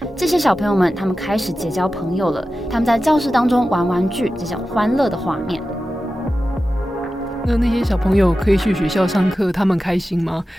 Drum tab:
CP |--------x-------|--------x-------|--------x-------|--------x-------|
BD |----------------|----------------|----------------|----------------|

CP |--------x-------|--------x-------|
BD |o--o--------o---|o--o--o---------|